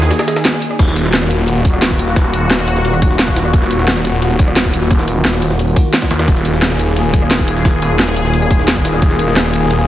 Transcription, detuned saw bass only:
0.00 0.11 D#2 loud
0.79 2.15 D#1 loud
2.16 3.52 D#1 loud
3.54 4.89 D#1 loud
4.91 5.24 D#1 loud
5.25 5.75 D#1 loud
6.11 6.26 D#2 loud
6.28 7.64 D#1 loud
7.65 9.01 D#1 loud
9.02 9.87 D#1 loud

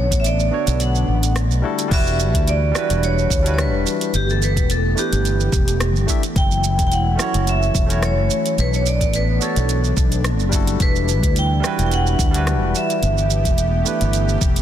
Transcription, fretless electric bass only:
0.00 0.11 B1 loud
0.11 0.49 A1 medium
0.67 1.05 B1 medium
1.08 1.51 A1 medium
1.51 1.61 B1 medium
1.91 2.34 E1 medium
2.34 2.71 D2 medium
2.90 3.27 E1 medium
3.30 3.74 D2 medium
3.74 3.84 E1 loud
4.14 4.57 G1 loud
4.57 4.94 E1 loud
5.12 5.49 G1 medium
5.53 5.95 E1 medium
5.95 6.06 G1 loud
6.36 6.79 F#1 loud
6.79 7.16 E1 medium
7.34 7.71 F#1 medium
7.75 8.18 E1 medium
8.18 8.28 F#1 medium
8.58 9.01 B1 loud
9.01 9.38 A1 medium
9.57 9.94 B1 medium
9.97 10.40 B1 medium
10.40 10.77 F#1 loud
10.80 11.23 E1 loud
11.23 11.60 D2 medium
11.79 12.16 E1 medium
12.19 12.62 D2 medium
12.62 12.73 E1 medium
13.03 13.45 G1 loud
13.45 13.82 E1 medium
14.01 14.38 G1 medium
14.41 14.62 E1 medium

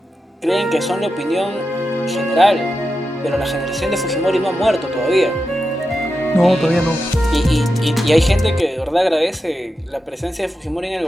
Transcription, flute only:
0.47 0.76 A#4 loud
0.78 0.88 C5 medium
0.89 1.08 A#4 medium
1.10 1.29 A#4 medium
1.51 2.10 C5 medium
2.14 2.43 C#5 loud
2.45 2.55 D#5 medium
2.56 2.75 F5 medium
2.76 2.96 D#5 medium
3.18 3.77 C#5 medium
3.81 4.10 C5 loud
4.12 4.21 C#5 medium
4.22 4.42 A#4 medium
4.43 4.62 A#4 medium
4.85 5.43 C5 medium
5.47 5.77 C#5 loud
5.78 5.88 D#5 medium
5.89 6.08 F5 loud
6.10 6.49 D#5 medium
6.51 6.71 C#5 medium
6.72 6.92 C5 medium
7.14 7.43 A#4 loud
7.45 7.55 C5 medium
7.55 7.75 A#4 medium
7.76 7.96 A#4 medium
8.18 8.60 C5 medium

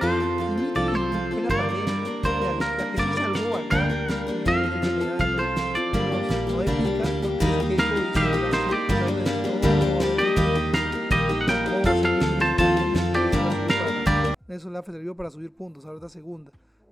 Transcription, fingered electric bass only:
0.02 0.58 F2 medium
0.76 1.32 C2 medium
1.50 2.06 G2 medium
2.24 2.80 D2 medium
2.98 3.54 G2 medium
3.72 4.29 D2 medium
4.46 5.03 F2 medium
5.20 5.76 C2 medium
5.93 6.21 G2 medium
6.29 6.61 A#1 medium
6.67 6.98 C2 medium
7.04 7.35 D2 medium
7.41 7.98 D#2 loud
8.15 8.72 A#1 medium
8.89 9.46 G2 loud
9.63 10.19 D2 medium
10.37 10.93 D#2 loud
11.11 11.67 A#1 medium
11.84 12.13 F2 medium
12.21 12.53 D2 medium
12.59 12.90 D#2 medium
12.94 13.26 F2 medium
13.33 13.89 G2 loud
14.06 14.35 D2 medium

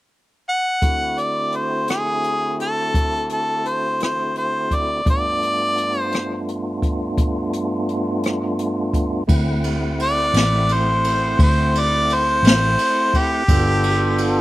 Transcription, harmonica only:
0.49 1.21 F#5 medium
1.19 1.57 D5 medium
1.56 1.89 C5 medium
1.90 2.56 G#4 medium
2.62 3.27 A4 medium
3.33 3.69 A4 medium
3.67 4.01 C5 medium
4.04 4.35 C5 medium
4.38 4.76 C5 medium
4.75 5.08 D5 medium
5.10 6.01 D5 medium
6.01 6.45 C5 medium
10.02 10.74 D5 medium
10.73 11.38 C5 medium
11.43 11.81 C5 medium
11.79 12.16 D5 medium
12.14 13.19 C5 medium
13.18 14.40 G4 loud

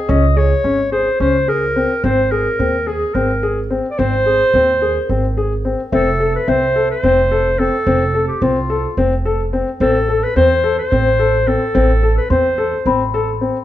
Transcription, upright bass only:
0.09 0.52 C#2 medium
0.64 1.07 G#1 medium
1.20 1.84 C#2 medium
2.04 2.46 G#1 medium
2.60 3.02 D#2 medium
3.15 3.79 G#1 medium
3.99 4.41 G#1 medium
4.54 4.96 D#2 medium
5.09 5.73 G#1 medium
5.92 6.35 F1 medium
6.48 6.90 C2 medium
7.03 7.67 F1 medium
7.87 8.29 F1 medium
8.42 8.84 C2 medium
8.97 9.61 F1 medium
9.80 10.23 A1 medium
10.36 10.79 E2 medium
10.92 11.56 A1 medium
11.75 12.17 A1 medium
12.30 12.73 E2 medium
12.86 13.49 A1 medium

